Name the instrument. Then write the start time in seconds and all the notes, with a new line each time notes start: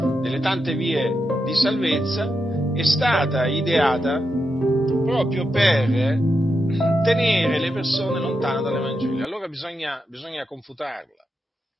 felt piano
0.03 C3 C5
0.36 D#4
0.67 G3
0.97 A3 A#4
1.30 G3 C5
1.61 C4
1.91 G2 D5
2.23 A#3
2.53 D3
2.84 D#3
3.13 D3 D5
3.44 G3
3.73 F2 A4
4.03 C4
4.33 C3
4.61 D3 G4
4.90 C3 A4
5.22 G3
5.54 A2 C5
5.87 C4
6.20 E3
6.49 G3
6.80 E3 E5
7.14 A3
7.44 C3 C5
7.78 D#4
7.93 D5
8.09 G3 C5
8.24 A4
8.40 A3 A#4
8.71 G3 C5
9.01 C4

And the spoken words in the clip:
delle tante vie di salvezza, è stata ideata proprio per tenere le persone lontane dall'Evangelo. Allora bisogna, bisogna confutarla.